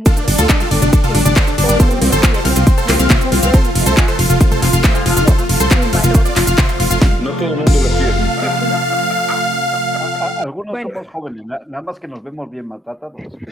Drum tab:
CC |----------------|----------------|----------------|----------------|
RD |x-x-x-x-x-x---x-|x-x-x-x-x-x-x-x-|x-x-x-x-x-x-x-x-|x-x-x-x-x-x-x-x-|
HH |xxoxxxoxxxoxxxox|xxoxxxoxxxoxxxox|xxo-xxoxxxo-xxox|xxoxxxoxxxo-xxox|
SH |xx-xxx-xxx-xxx-x|xx-xxx-xxx-xxx-x|xx-xxx-xxx-xxx-x|xx-xxx-xxx-xxx-x|
CP |----x-------x---|----x-----x-x---|----x-------x---|----x-----x-x---|
SD |----------------|----------------|----------------|----------------|
T2 |-------o-o-o----|-------o----o---|-------o-o-o----|-------o----o---|
BD |o---o---o---o---|o---o---o---o---|o---o---o---o---|o---o---o---o---|

CC |------x---------|----------------|
RD |----------------|----------------|
HH |----------------|----------------|
SH |----------------|----------------|
CP |----------------|----------------|
SD |o---------------|----------------|
T2 |----------------|----------------|
BD |o-----o---------|----------------|